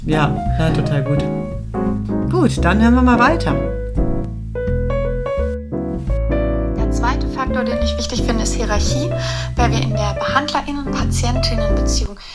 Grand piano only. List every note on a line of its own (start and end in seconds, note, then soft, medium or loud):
0.11 0.31 D#3 medium
0.11 0.31 G#3 soft
0.11 0.32 C#4 soft
0.11 0.32 F#4 medium
0.11 0.34 F#5 medium
0.36 0.80 F5 medium
0.68 0.80 D#3 medium
0.68 0.81 G#3 medium
0.68 0.81 C#4 medium
0.68 0.81 F#4 medium
0.84 1.04 D#5 medium
1.06 1.50 C#5 medium
1.15 1.36 D#3 medium
1.15 1.37 G#3 soft
1.15 1.37 C#4 soft
1.15 1.37 F#4 medium
1.74 1.86 F#3 medium
1.74 1.86 G#3 medium
1.74 1.86 C4 medium
1.74 1.86 F#4 medium
2.09 2.21 F#3 medium
2.09 2.21 G#3 soft
2.09 2.21 C4 medium
2.09 2.22 D#4 medium
2.57 2.77 C#3 medium
2.57 2.77 F#3 soft
2.57 2.77 B3 soft
2.57 2.77 E4 medium
2.81 3.13 B4 medium
3.13 3.26 C#3 medium
3.13 3.26 F#3 medium
3.13 3.27 B3 medium
3.13 3.27 E4 medium
3.13 3.28 C#5 medium
3.30 3.50 B4 medium
3.49 3.61 C#3 medium
3.49 3.61 F#3 medium
3.49 3.61 B3 medium
3.49 3.61 E4 medium
3.49 3.63 C#5 medium
3.65 3.85 B4 medium
3.97 4.17 C#3 medium
3.97 4.17 F#3 medium
3.97 4.17 B3 medium
3.97 4.18 E4 medium
4.55 4.88 B4 medium
4.90 5.02 C#5 medium
5.05 5.25 B4 medium
5.26 5.38 C#5 medium
5.39 5.52 B4 medium
5.72 5.92 C#3 medium
5.72 5.92 F#3 soft
5.72 5.92 B3 soft
5.72 5.93 E4 medium
6.10 6.30 C#5 medium
6.29 6.75 C#3 medium
6.29 6.75 F#3 medium
6.29 6.75 B3 medium
6.29 6.76 E4 medium
6.29 6.63 D5 medium
6.78 7.48 D3 medium
6.78 7.48 G3 medium
6.78 7.48 C4 medium
6.78 7.49 E4 medium
7.50 7.70 C5 medium
7.71 8.03 D5 medium
8.17 9.15 C#3 soft
8.17 9.15 F#3 soft
8.17 9.16 B3 soft
8.17 9.16 E4 medium
8.86 8.88 C#5 medium
8.91 9.11 D5 medium
9.11 9.43 E5 medium
9.58 9.78 D3 medium
9.58 9.78 G3 soft
9.58 9.78 C4 medium
9.58 9.79 E4 medium
9.91 9.93 D#5 soft
9.95 10.16 E5 medium
10.16 10.49 D5 medium
10.86 10.98 D3 medium
10.86 10.98 G3 medium
10.86 10.98 C4 medium
10.86 10.98 G4 medium
11.36 11.56 E5 medium
11.58 11.90 D5 medium
11.68 11.89 D3 medium
11.68 11.89 G3 medium
11.68 11.89 C4 medium
11.68 11.90 E4 medium